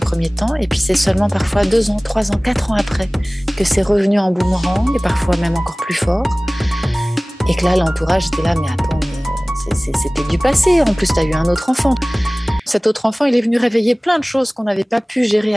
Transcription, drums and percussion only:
0.02 kick loud
0.02 closed hi-hat medium
0.14 closed hi-hat medium
0.25 closed hi-hat medium
0.37 closed hi-hat medium
0.48 closed hi-hat medium
0.71 kick loud
0.71 closed hi-hat medium
0.83 closed hi-hat medium
0.94 snare medium
0.94 closed hi-hat medium
1.06 kick loud
1.06 closed hi-hat medium
1.17 closed hi-hat medium
1.29 closed hi-hat medium
1.40 kick medium
1.40 closed hi-hat medium
1.52 kick loud
1.63 snare loud
1.63 closed hi-hat medium
1.75 closed hi-hat medium
1.86 closed hi-hat medium
1.98 closed hi-hat medium
2.09 closed hi-hat medium
2.22 closed hi-hat medium
2.32 kick loud
2.32 closed hi-hat medium
2.56 kick loud
2.56 closed hi-hat medium
2.68 closed hi-hat medium
2.79 snare medium
2.79 closed hi-hat soft
2.86 closed hi-hat medium
2.91 kick loud
2.91 closed hi-hat medium
3.02 closed hi-hat medium
3.14 kick loud
3.14 closed hi-hat medium
3.25 open hi-hat medium
3.48 snare loud
3.48 closed hi-hat medium
3.60 closed hi-hat medium
3.71 kick loud
3.71 closed hi-hat medium
3.83 closed hi-hat medium
4.40 kick loud
4.40 closed hi-hat medium
4.40 crash loud
4.53 closed hi-hat medium
4.63 snare medium
4.63 closed hi-hat medium
4.76 kick loud
4.76 closed hi-hat medium
4.87 closed hi-hat medium
4.99 closed hi-hat medium
5.09 kick loud
5.09 closed hi-hat medium
5.22 kick loud
5.33 snare loud
5.33 closed hi-hat medium
5.45 closed hi-hat medium
5.56 closed hi-hat medium
5.68 closed hi-hat medium
5.79 closed hi-hat medium
5.91 closed hi-hat medium
6.02 kick loud
6.02 closed hi-hat medium
6.25 kick loud
6.25 closed hi-hat medium
6.37 closed hi-hat medium
6.48 snare medium
6.48 closed hi-hat medium
6.60 kick loud
6.60 closed hi-hat medium
6.71 closed hi-hat medium
6.83 kick loud
6.83 closed hi-hat medium
6.94 open hi-hat medium
7.17 snare loud
7.17 closed hi-hat medium
7.29 closed hi-hat medium
7.40 kick loud
7.40 closed hi-hat medium
7.52 closed hi-hat medium
7.63 closed hi-hat medium
7.76 closed hi-hat medium
7.86 closed hi-hat medium
8.10 kick loud
8.10 closed hi-hat medium
8.22 closed hi-hat medium
8.33 snare medium
8.33 closed hi-hat medium
8.45 kick loud
8.45 closed hi-hat medium
8.56 closed hi-hat medium
8.68 closed hi-hat medium
8.78 kick loud
8.78 closed hi-hat medium
8.91 kick loud
9.02 snare loud
9.02 closed hi-hat medium
9.14 closed hi-hat medium
9.25 closed hi-hat medium
9.37 closed hi-hat medium
9.48 closed hi-hat medium
9.60 closed hi-hat medium
9.71 kick loud
9.71 closed hi-hat medium
9.94 kick loud
9.94 closed hi-hat medium
10.07 closed hi-hat medium
10.17 snare medium
10.17 closed hi-hat soft
10.25 closed hi-hat medium
10.30 kick loud
10.30 closed hi-hat medium
10.41 closed hi-hat medium
10.53 kick loud
10.53 closed hi-hat medium
10.63 open hi-hat medium
10.86 snare loud
10.86 closed hi-hat medium
10.99 closed hi-hat medium
11.10 kick loud
11.10 closed hi-hat medium
11.22 closed hi-hat medium
11.32 closed hi-hat medium
11.45 closed hi-hat medium
11.56 closed hi-hat medium
11.62 closed hi-hat medium
11.68 closed hi-hat medium
11.73 closed hi-hat soft
11.79 kick loud
11.79 closed hi-hat medium
11.91 closed hi-hat medium
12.02 snare medium
12.02 closed hi-hat medium
12.14 kick loud
12.14 closed hi-hat medium
12.25 closed hi-hat medium
12.37 closed hi-hat medium
12.48 kick loud
12.48 closed hi-hat medium

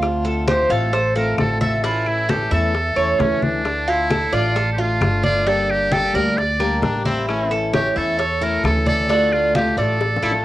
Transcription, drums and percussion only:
0.03 high bongo medium
0.03 high conga soft
0.03 claves medium
0.25 high conga soft
0.48 high bongo medium
0.48 high conga loud
0.48 claves medium
0.71 high conga soft
0.93 high bongo medium
0.93 high conga soft
1.16 high conga soft
1.38 high bongo medium
1.38 low bongo medium
1.38 high conga medium
1.38 claves medium
1.61 high conga medium
1.84 high bongo medium
1.84 high conga soft
2.06 high bongo soft
2.06 high conga soft
2.06 claves medium
2.29 high bongo medium
2.29 high conga loud
2.52 high bongo soft
2.75 high bongo medium
2.75 high conga soft
2.97 high conga soft
2.97 claves medium
3.20 high bongo medium
3.20 low bongo medium
3.20 high conga medium
3.42 high bongo soft
3.42 high conga medium
3.65 high bongo medium
3.65 high conga soft
3.65 claves medium
3.88 high conga soft
4.10 high bongo medium
4.10 high conga loud
4.10 claves medium
4.33 high conga soft
4.56 high bongo medium
4.56 high conga soft
4.78 high conga soft
5.01 high bongo medium
5.01 low bongo medium
5.01 high conga medium
5.01 claves medium
5.24 high conga medium
5.46 high bongo medium
5.46 high conga soft
5.69 high bongo soft
5.69 high conga soft
5.69 claves medium
5.91 high bongo medium
5.91 high conga loud
6.14 high bongo soft
6.14 high conga soft
6.37 high bongo medium
6.37 high conga soft
6.60 high conga soft
6.60 claves medium
6.82 high bongo medium
6.82 low bongo medium
6.82 high conga medium
7.05 high bongo soft
7.05 high conga medium
7.28 high bongo medium
7.28 high conga soft
7.28 claves medium
7.51 high conga soft
7.74 high bongo medium
7.74 high conga loud
7.74 claves medium
7.96 high conga soft
8.19 high bongo medium
8.19 high conga soft
8.42 high conga soft
8.64 high bongo medium
8.64 low bongo medium
8.64 high conga medium
8.64 claves medium
8.86 high conga medium
9.09 high bongo medium
9.09 high conga soft
9.32 high bongo soft
9.32 high conga soft
9.32 claves medium
9.55 high bongo medium
9.55 high conga loud
9.78 high bongo soft
9.78 high conga soft
10.01 high bongo medium
10.01 high conga soft
10.16 low bongo loud
10.23 high conga soft
10.23 claves medium
10.31 low bongo medium

